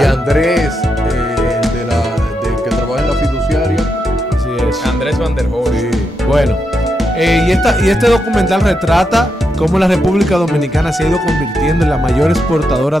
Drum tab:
HH |x-xxx-xxx-xxx-ox|x-xxx-xxx-xxx-xx|x-xxx-xxx-xxx-xx|x-xxx-xxx-xxx-xx|
CP |------------x---|----------------|----------------|----------------|
SD |----o-------o---|----o-------o---|----o-------o---|----o-------o---|
BD |o-o---o---------|o-------o-o-----|o-----o---------|o-------o-o-----|

HH |x-xxx-xxx-xxx-xx|x-xxx-xxx-xxx-xx|
CP |----------------|----------------|
SD |----o-------o---|----o-------o---|
BD |o-o---o---------|o-------o-o-----|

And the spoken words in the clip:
Y Andrés, eh, el de la, del que trabaja en la fiduciaria. Así es. Andrés Van der Horst. Sí. Bueno, Eh, y, esta, y este documental retrata cómo la República Dominicana se ha ido convirtiendo en la mayor exportadora